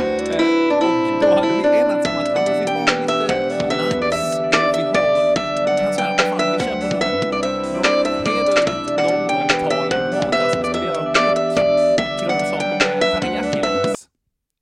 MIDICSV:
0, 0, Header, 1, 6, 480
1, 0, Start_track
1, 0, Key_signature, 1, "minor"
1, 0, Tempo, 413793
1, 457, Time_signature, 4, 2, 24, 8
1, 16182, End_track
2, 0, Start_track
2, 0, Title_t, "Steel-string acoustic guitar"
2, 0, Program_c, 0, 25
2, 0, Note_on_c, 0, 66, 86
2, 426, Note_off_c, 0, 66, 0
2, 451, Note_on_c, 0, 64, 111
2, 792, Note_off_c, 0, 64, 0
2, 814, Note_on_c, 0, 62, 80
2, 906, Note_off_c, 0, 62, 0
2, 938, Note_on_c, 0, 64, 85
2, 1389, Note_off_c, 0, 64, 0
2, 1416, Note_on_c, 0, 62, 95
2, 1598, Note_off_c, 0, 62, 0
2, 1658, Note_on_c, 0, 64, 86
2, 1839, Note_off_c, 0, 64, 0
2, 1897, Note_on_c, 0, 62, 88
2, 2348, Note_off_c, 0, 62, 0
2, 2376, Note_on_c, 0, 76, 101
2, 2715, Note_off_c, 0, 76, 0
2, 2736, Note_on_c, 0, 78, 85
2, 3075, Note_off_c, 0, 78, 0
2, 3097, Note_on_c, 0, 79, 68
2, 3548, Note_off_c, 0, 79, 0
2, 3577, Note_on_c, 0, 76, 92
2, 3759, Note_off_c, 0, 76, 0
2, 3817, Note_on_c, 0, 78, 80
2, 4268, Note_off_c, 0, 78, 0
2, 4295, Note_on_c, 0, 76, 114
2, 4634, Note_off_c, 0, 76, 0
2, 4659, Note_on_c, 0, 74, 76
2, 4749, Note_off_c, 0, 74, 0
2, 4777, Note_on_c, 0, 76, 85
2, 5228, Note_off_c, 0, 76, 0
2, 5259, Note_on_c, 0, 74, 95
2, 5440, Note_off_c, 0, 74, 0
2, 5496, Note_on_c, 0, 76, 80
2, 5678, Note_off_c, 0, 76, 0
2, 5737, Note_on_c, 0, 74, 90
2, 6188, Note_off_c, 0, 74, 0
2, 6217, Note_on_c, 0, 76, 101
2, 6555, Note_off_c, 0, 76, 0
2, 6576, Note_on_c, 0, 78, 85
2, 6915, Note_off_c, 0, 78, 0
2, 6936, Note_on_c, 0, 79, 70
2, 7387, Note_off_c, 0, 79, 0
2, 7413, Note_on_c, 0, 76, 86
2, 7596, Note_off_c, 0, 76, 0
2, 7651, Note_on_c, 0, 78, 91
2, 8105, Note_off_c, 0, 78, 0
2, 8131, Note_on_c, 0, 76, 113
2, 8472, Note_off_c, 0, 76, 0
2, 8494, Note_on_c, 0, 74, 81
2, 8586, Note_off_c, 0, 74, 0
2, 8615, Note_on_c, 0, 76, 88
2, 9067, Note_off_c, 0, 76, 0
2, 9097, Note_on_c, 0, 74, 100
2, 9279, Note_off_c, 0, 74, 0
2, 9339, Note_on_c, 0, 76, 90
2, 9520, Note_off_c, 0, 76, 0
2, 9577, Note_on_c, 0, 74, 90
2, 10028, Note_off_c, 0, 74, 0
2, 10054, Note_on_c, 0, 76, 97
2, 10394, Note_off_c, 0, 76, 0
2, 10415, Note_on_c, 0, 78, 87
2, 10754, Note_off_c, 0, 78, 0
2, 10775, Note_on_c, 0, 79, 66
2, 11227, Note_off_c, 0, 79, 0
2, 11257, Note_on_c, 0, 76, 89
2, 11439, Note_off_c, 0, 76, 0
2, 11494, Note_on_c, 0, 78, 81
2, 11947, Note_off_c, 0, 78, 0
2, 11975, Note_on_c, 0, 76, 118
2, 12314, Note_off_c, 0, 76, 0
2, 12339, Note_on_c, 0, 74, 77
2, 12429, Note_off_c, 0, 74, 0
2, 12458, Note_on_c, 0, 76, 84
2, 12909, Note_off_c, 0, 76, 0
2, 12941, Note_on_c, 0, 74, 93
2, 13121, Note_off_c, 0, 74, 0
2, 13178, Note_on_c, 0, 76, 79
2, 13359, Note_off_c, 0, 76, 0
2, 13417, Note_on_c, 0, 74, 92
2, 13868, Note_off_c, 0, 74, 0
2, 13897, Note_on_c, 0, 76, 102
2, 14235, Note_off_c, 0, 76, 0
2, 14258, Note_on_c, 0, 78, 85
2, 14596, Note_off_c, 0, 78, 0
2, 14616, Note_on_c, 0, 79, 73
2, 15068, Note_off_c, 0, 79, 0
2, 15095, Note_on_c, 0, 76, 91
2, 15277, Note_off_c, 0, 76, 0
2, 15332, Note_on_c, 0, 78, 90
2, 15786, Note_off_c, 0, 78, 0
2, 15812, Note_on_c, 0, 76, 110
2, 16153, Note_off_c, 0, 76, 0
2, 16182, End_track
3, 0, Start_track
3, 0, Title_t, "Soft synth lead"
3, 0, Program_c, 1, 80
3, 0, Note_on_c, 1, 72, 88
3, 206, Note_off_c, 1, 72, 0
3, 218, Note_on_c, 1, 74, 79
3, 445, Note_off_c, 1, 74, 0
3, 457, Note_on_c, 1, 71, 100
3, 908, Note_off_c, 1, 71, 0
3, 939, Note_on_c, 1, 72, 87
3, 2092, Note_off_c, 1, 72, 0
3, 2137, Note_on_c, 1, 74, 81
3, 2365, Note_off_c, 1, 74, 0
3, 2378, Note_on_c, 1, 74, 111
3, 3291, Note_off_c, 1, 74, 0
3, 3338, Note_on_c, 1, 71, 83
3, 3789, Note_off_c, 1, 71, 0
3, 3815, Note_on_c, 1, 72, 88
3, 4044, Note_off_c, 1, 72, 0
3, 4056, Note_on_c, 1, 74, 90
3, 4284, Note_off_c, 1, 74, 0
3, 4295, Note_on_c, 1, 71, 102
3, 4747, Note_off_c, 1, 71, 0
3, 4778, Note_on_c, 1, 76, 110
3, 6171, Note_off_c, 1, 76, 0
3, 6219, Note_on_c, 1, 74, 118
3, 7132, Note_off_c, 1, 74, 0
3, 7174, Note_on_c, 1, 71, 84
3, 7626, Note_off_c, 1, 71, 0
3, 7661, Note_on_c, 1, 72, 87
3, 7887, Note_off_c, 1, 72, 0
3, 7899, Note_on_c, 1, 74, 81
3, 8126, Note_off_c, 1, 74, 0
3, 8139, Note_on_c, 1, 71, 101
3, 8589, Note_off_c, 1, 71, 0
3, 8619, Note_on_c, 1, 72, 84
3, 9772, Note_off_c, 1, 72, 0
3, 9819, Note_on_c, 1, 74, 84
3, 10046, Note_off_c, 1, 74, 0
3, 10058, Note_on_c, 1, 74, 116
3, 10971, Note_off_c, 1, 74, 0
3, 11017, Note_on_c, 1, 71, 84
3, 11468, Note_off_c, 1, 71, 0
3, 11495, Note_on_c, 1, 72, 87
3, 11724, Note_off_c, 1, 72, 0
3, 11736, Note_on_c, 1, 74, 88
3, 11964, Note_off_c, 1, 74, 0
3, 11975, Note_on_c, 1, 71, 102
3, 12427, Note_off_c, 1, 71, 0
3, 12457, Note_on_c, 1, 76, 109
3, 13850, Note_off_c, 1, 76, 0
3, 13896, Note_on_c, 1, 74, 118
3, 14810, Note_off_c, 1, 74, 0
3, 14853, Note_on_c, 1, 71, 83
3, 15306, Note_off_c, 1, 71, 0
3, 15338, Note_on_c, 1, 72, 88
3, 15566, Note_off_c, 1, 72, 0
3, 15577, Note_on_c, 1, 74, 82
3, 15805, Note_off_c, 1, 74, 0
3, 15818, Note_on_c, 1, 71, 102
3, 16182, Note_off_c, 1, 71, 0
3, 16182, End_track
4, 0, Start_track
4, 0, Title_t, "Ambient pad"
4, 0, Program_c, 2, 92
4, 0, Note_on_c, 2, 55, 78
4, 0, Note_on_c, 2, 62, 74
4, 0, Note_on_c, 2, 71, 90
4, 0, Note_on_c, 2, 78, 76
4, 438, Note_off_c, 2, 71, 0
4, 439, Note_off_c, 2, 55, 0
4, 439, Note_off_c, 2, 78, 0
4, 457, Note_on_c, 2, 48, 79
4, 457, Note_on_c, 2, 60, 73
4, 458, Note_on_c, 2, 64, 93
4, 2330, Note_off_c, 2, 62, 0
4, 2358, Note_off_c, 2, 48, 0
4, 2358, Note_off_c, 2, 60, 0
4, 2358, Note_off_c, 2, 64, 0
4, 2375, Note_on_c, 2, 59, 72
4, 2376, Note_on_c, 2, 52, 82
4, 2376, Note_on_c, 2, 62, 75
4, 2376, Note_on_c, 2, 67, 91
4, 6178, Note_off_c, 2, 52, 0
4, 6178, Note_off_c, 2, 59, 0
4, 6178, Note_off_c, 2, 67, 0
4, 6216, Note_on_c, 2, 55, 83
4, 6217, Note_on_c, 2, 54, 76
4, 6217, Note_on_c, 2, 71, 89
4, 8117, Note_off_c, 2, 55, 0
4, 8118, Note_off_c, 2, 54, 0
4, 8118, Note_off_c, 2, 71, 0
4, 8136, Note_on_c, 2, 60, 75
4, 8136, Note_on_c, 2, 64, 89
4, 8137, Note_on_c, 2, 48, 79
4, 10037, Note_off_c, 2, 48, 0
4, 10037, Note_off_c, 2, 60, 0
4, 10037, Note_off_c, 2, 64, 0
4, 10055, Note_on_c, 2, 67, 92
4, 10056, Note_on_c, 2, 59, 73
4, 10057, Note_on_c, 2, 52, 84
4, 13850, Note_off_c, 2, 62, 0
4, 13857, Note_off_c, 2, 67, 0
4, 13858, Note_off_c, 2, 52, 0
4, 13858, Note_off_c, 2, 59, 0
4, 13897, Note_on_c, 2, 71, 93
4, 13898, Note_on_c, 2, 55, 82
4, 13898, Note_on_c, 2, 62, 77
4, 13899, Note_on_c, 2, 54, 77
4, 15798, Note_off_c, 2, 55, 0
4, 15798, Note_off_c, 2, 71, 0
4, 15799, Note_off_c, 2, 54, 0
4, 15816, Note_on_c, 2, 48, 83
4, 15816, Note_on_c, 2, 60, 76
4, 15816, Note_on_c, 2, 64, 88
4, 16182, Note_off_c, 2, 48, 0
4, 16182, Note_off_c, 2, 60, 0
4, 16182, Note_off_c, 2, 62, 0
4, 16182, Note_off_c, 2, 64, 0
4, 16182, End_track
5, 0, Start_track
5, 0, Title_t, "808-style bass"
5, 0, Program_c, 3, 38
5, 0, Note_on_c, 3, 38, 105
5, 438, Note_off_c, 3, 38, 0
5, 2377, Note_on_c, 3, 28, 112
5, 3771, Note_off_c, 3, 28, 0
5, 3817, Note_on_c, 3, 28, 108
5, 4162, Note_off_c, 3, 28, 0
5, 4176, Note_on_c, 3, 28, 100
5, 4522, Note_off_c, 3, 28, 0
5, 4536, Note_on_c, 3, 40, 107
5, 4898, Note_on_c, 3, 31, 101
5, 4916, Note_off_c, 3, 40, 0
5, 5240, Note_off_c, 3, 31, 0
5, 5737, Note_on_c, 3, 28, 108
5, 5967, Note_off_c, 3, 28, 0
5, 6217, Note_on_c, 3, 31, 115
5, 7023, Note_off_c, 3, 31, 0
5, 7657, Note_on_c, 3, 38, 110
5, 8002, Note_off_c, 3, 38, 0
5, 8016, Note_on_c, 3, 36, 103
5, 8257, Note_on_c, 3, 43, 103
5, 8274, Note_off_c, 3, 36, 0
5, 8371, Note_off_c, 3, 43, 0
5, 8377, Note_on_c, 3, 36, 110
5, 9530, Note_off_c, 3, 36, 0
5, 9577, Note_on_c, 3, 36, 110
5, 9807, Note_off_c, 3, 36, 0
5, 10058, Note_on_c, 3, 28, 111
5, 11451, Note_off_c, 3, 28, 0
5, 11496, Note_on_c, 3, 28, 107
5, 11842, Note_off_c, 3, 28, 0
5, 11856, Note_on_c, 3, 28, 101
5, 12202, Note_off_c, 3, 28, 0
5, 12217, Note_on_c, 3, 40, 112
5, 12577, Note_on_c, 3, 31, 102
5, 12595, Note_off_c, 3, 40, 0
5, 12919, Note_off_c, 3, 31, 0
5, 13417, Note_on_c, 3, 28, 111
5, 13647, Note_off_c, 3, 28, 0
5, 13898, Note_on_c, 3, 31, 113
5, 14704, Note_off_c, 3, 31, 0
5, 15336, Note_on_c, 3, 38, 108
5, 15682, Note_off_c, 3, 38, 0
5, 15695, Note_on_c, 3, 36, 107
5, 15936, Note_on_c, 3, 43, 105
5, 15953, Note_off_c, 3, 36, 0
5, 16050, Note_off_c, 3, 43, 0
5, 16056, Note_on_c, 3, 36, 113
5, 16182, Note_off_c, 3, 36, 0
5, 16182, End_track
6, 0, Start_track
6, 0, Title_t, "Drums"
6, 218, Note_on_c, 9, 42, 85
6, 298, Note_off_c, 9, 42, 0
6, 298, Note_on_c, 9, 42, 69
6, 377, Note_off_c, 9, 42, 0
6, 377, Note_on_c, 9, 42, 52
6, 493, Note_off_c, 9, 42, 0
6, 2377, Note_on_c, 9, 36, 116
6, 2377, Note_on_c, 9, 42, 82
6, 2493, Note_off_c, 9, 36, 0
6, 2493, Note_off_c, 9, 42, 0
6, 2616, Note_on_c, 9, 42, 91
6, 2732, Note_off_c, 9, 42, 0
6, 2857, Note_on_c, 9, 42, 72
6, 2973, Note_off_c, 9, 42, 0
6, 3098, Note_on_c, 9, 42, 90
6, 3214, Note_off_c, 9, 42, 0
6, 3336, Note_on_c, 9, 39, 94
6, 3337, Note_on_c, 9, 38, 121
6, 3337, Note_on_c, 9, 42, 79
6, 3452, Note_off_c, 9, 39, 0
6, 3453, Note_off_c, 9, 38, 0
6, 3453, Note_off_c, 9, 42, 0
6, 3577, Note_on_c, 9, 42, 72
6, 3693, Note_off_c, 9, 42, 0
6, 3817, Note_on_c, 9, 36, 94
6, 3817, Note_on_c, 9, 42, 96
6, 3933, Note_off_c, 9, 36, 0
6, 3933, Note_off_c, 9, 42, 0
6, 4057, Note_on_c, 9, 46, 67
6, 4173, Note_off_c, 9, 46, 0
6, 4176, Note_on_c, 9, 36, 96
6, 4292, Note_off_c, 9, 36, 0
6, 4296, Note_on_c, 9, 42, 82
6, 4412, Note_off_c, 9, 42, 0
6, 4536, Note_on_c, 9, 36, 88
6, 4536, Note_on_c, 9, 42, 94
6, 4652, Note_off_c, 9, 36, 0
6, 4652, Note_off_c, 9, 42, 0
6, 4777, Note_on_c, 9, 42, 72
6, 4893, Note_off_c, 9, 42, 0
6, 5016, Note_on_c, 9, 42, 94
6, 5132, Note_off_c, 9, 42, 0
6, 5255, Note_on_c, 9, 39, 100
6, 5256, Note_on_c, 9, 38, 118
6, 5256, Note_on_c, 9, 42, 80
6, 5371, Note_off_c, 9, 39, 0
6, 5372, Note_off_c, 9, 38, 0
6, 5372, Note_off_c, 9, 42, 0
6, 5497, Note_on_c, 9, 42, 73
6, 5613, Note_off_c, 9, 42, 0
6, 5736, Note_on_c, 9, 36, 93
6, 5736, Note_on_c, 9, 42, 93
6, 5852, Note_off_c, 9, 36, 0
6, 5852, Note_off_c, 9, 42, 0
6, 5977, Note_on_c, 9, 46, 66
6, 6093, Note_off_c, 9, 46, 0
6, 6217, Note_on_c, 9, 36, 114
6, 6217, Note_on_c, 9, 42, 82
6, 6333, Note_off_c, 9, 36, 0
6, 6333, Note_off_c, 9, 42, 0
6, 6457, Note_on_c, 9, 42, 91
6, 6573, Note_off_c, 9, 42, 0
6, 6698, Note_on_c, 9, 42, 69
6, 6814, Note_off_c, 9, 42, 0
6, 6939, Note_on_c, 9, 42, 91
6, 7055, Note_off_c, 9, 42, 0
6, 7176, Note_on_c, 9, 39, 96
6, 7178, Note_on_c, 9, 38, 120
6, 7178, Note_on_c, 9, 42, 81
6, 7292, Note_off_c, 9, 39, 0
6, 7294, Note_off_c, 9, 38, 0
6, 7294, Note_off_c, 9, 42, 0
6, 7417, Note_on_c, 9, 42, 72
6, 7533, Note_off_c, 9, 42, 0
6, 7657, Note_on_c, 9, 36, 95
6, 7657, Note_on_c, 9, 42, 91
6, 7773, Note_off_c, 9, 36, 0
6, 7773, Note_off_c, 9, 42, 0
6, 7897, Note_on_c, 9, 46, 67
6, 8013, Note_off_c, 9, 46, 0
6, 8017, Note_on_c, 9, 36, 97
6, 8133, Note_off_c, 9, 36, 0
6, 8138, Note_on_c, 9, 42, 83
6, 8254, Note_off_c, 9, 42, 0
6, 8377, Note_on_c, 9, 36, 87
6, 8378, Note_on_c, 9, 42, 90
6, 8493, Note_off_c, 9, 36, 0
6, 8494, Note_off_c, 9, 42, 0
6, 8618, Note_on_c, 9, 42, 73
6, 8734, Note_off_c, 9, 42, 0
6, 8858, Note_on_c, 9, 46, 65
6, 8974, Note_off_c, 9, 46, 0
6, 9096, Note_on_c, 9, 39, 95
6, 9098, Note_on_c, 9, 38, 119
6, 9098, Note_on_c, 9, 42, 80
6, 9212, Note_off_c, 9, 39, 0
6, 9214, Note_off_c, 9, 38, 0
6, 9214, Note_off_c, 9, 42, 0
6, 9338, Note_on_c, 9, 42, 72
6, 9454, Note_off_c, 9, 42, 0
6, 9577, Note_on_c, 9, 36, 97
6, 9578, Note_on_c, 9, 42, 94
6, 9693, Note_off_c, 9, 36, 0
6, 9694, Note_off_c, 9, 42, 0
6, 9818, Note_on_c, 9, 42, 74
6, 9878, Note_off_c, 9, 42, 0
6, 9878, Note_on_c, 9, 42, 72
6, 9936, Note_on_c, 9, 39, 78
6, 9937, Note_off_c, 9, 42, 0
6, 9937, Note_on_c, 9, 42, 73
6, 9938, Note_on_c, 9, 38, 96
6, 9997, Note_off_c, 9, 42, 0
6, 9997, Note_on_c, 9, 42, 73
6, 10052, Note_off_c, 9, 39, 0
6, 10054, Note_off_c, 9, 38, 0
6, 10057, Note_off_c, 9, 42, 0
6, 10057, Note_on_c, 9, 42, 80
6, 10058, Note_on_c, 9, 36, 116
6, 10173, Note_off_c, 9, 42, 0
6, 10174, Note_off_c, 9, 36, 0
6, 10297, Note_on_c, 9, 42, 91
6, 10413, Note_off_c, 9, 42, 0
6, 10537, Note_on_c, 9, 42, 72
6, 10653, Note_off_c, 9, 42, 0
6, 10777, Note_on_c, 9, 42, 90
6, 10893, Note_off_c, 9, 42, 0
6, 11015, Note_on_c, 9, 39, 96
6, 11016, Note_on_c, 9, 38, 123
6, 11016, Note_on_c, 9, 42, 81
6, 11131, Note_off_c, 9, 39, 0
6, 11132, Note_off_c, 9, 38, 0
6, 11132, Note_off_c, 9, 42, 0
6, 11257, Note_on_c, 9, 42, 75
6, 11373, Note_off_c, 9, 42, 0
6, 11496, Note_on_c, 9, 36, 94
6, 11496, Note_on_c, 9, 42, 95
6, 11612, Note_off_c, 9, 36, 0
6, 11612, Note_off_c, 9, 42, 0
6, 11737, Note_on_c, 9, 46, 67
6, 11853, Note_off_c, 9, 46, 0
6, 11856, Note_on_c, 9, 36, 96
6, 11972, Note_off_c, 9, 36, 0
6, 11977, Note_on_c, 9, 42, 86
6, 12093, Note_off_c, 9, 42, 0
6, 12217, Note_on_c, 9, 36, 90
6, 12217, Note_on_c, 9, 42, 92
6, 12333, Note_off_c, 9, 36, 0
6, 12333, Note_off_c, 9, 42, 0
6, 12457, Note_on_c, 9, 42, 74
6, 12573, Note_off_c, 9, 42, 0
6, 12697, Note_on_c, 9, 42, 92
6, 12813, Note_off_c, 9, 42, 0
6, 12936, Note_on_c, 9, 39, 100
6, 12937, Note_on_c, 9, 38, 119
6, 12937, Note_on_c, 9, 42, 79
6, 13052, Note_off_c, 9, 39, 0
6, 13053, Note_off_c, 9, 38, 0
6, 13053, Note_off_c, 9, 42, 0
6, 13178, Note_on_c, 9, 42, 72
6, 13294, Note_off_c, 9, 42, 0
6, 13417, Note_on_c, 9, 36, 96
6, 13418, Note_on_c, 9, 42, 93
6, 13533, Note_off_c, 9, 36, 0
6, 13534, Note_off_c, 9, 42, 0
6, 13658, Note_on_c, 9, 46, 68
6, 13774, Note_off_c, 9, 46, 0
6, 13898, Note_on_c, 9, 36, 114
6, 13899, Note_on_c, 9, 42, 82
6, 14014, Note_off_c, 9, 36, 0
6, 14015, Note_off_c, 9, 42, 0
6, 14138, Note_on_c, 9, 42, 91
6, 14254, Note_off_c, 9, 42, 0
6, 14378, Note_on_c, 9, 42, 72
6, 14494, Note_off_c, 9, 42, 0
6, 14618, Note_on_c, 9, 42, 91
6, 14734, Note_off_c, 9, 42, 0
6, 14856, Note_on_c, 9, 39, 95
6, 14857, Note_on_c, 9, 38, 123
6, 14857, Note_on_c, 9, 42, 81
6, 14972, Note_off_c, 9, 39, 0
6, 14973, Note_off_c, 9, 38, 0
6, 14973, Note_off_c, 9, 42, 0
6, 15097, Note_on_c, 9, 42, 75
6, 15213, Note_off_c, 9, 42, 0
6, 15336, Note_on_c, 9, 36, 93
6, 15337, Note_on_c, 9, 42, 93
6, 15452, Note_off_c, 9, 36, 0
6, 15453, Note_off_c, 9, 42, 0
6, 15577, Note_on_c, 9, 46, 68
6, 15693, Note_off_c, 9, 46, 0
6, 15696, Note_on_c, 9, 36, 97
6, 15812, Note_off_c, 9, 36, 0
6, 15815, Note_on_c, 9, 42, 84
6, 15931, Note_off_c, 9, 42, 0
6, 16055, Note_on_c, 9, 42, 91
6, 16056, Note_on_c, 9, 36, 86
6, 16171, Note_off_c, 9, 42, 0
6, 16172, Note_off_c, 9, 36, 0
6, 16182, End_track
0, 0, End_of_file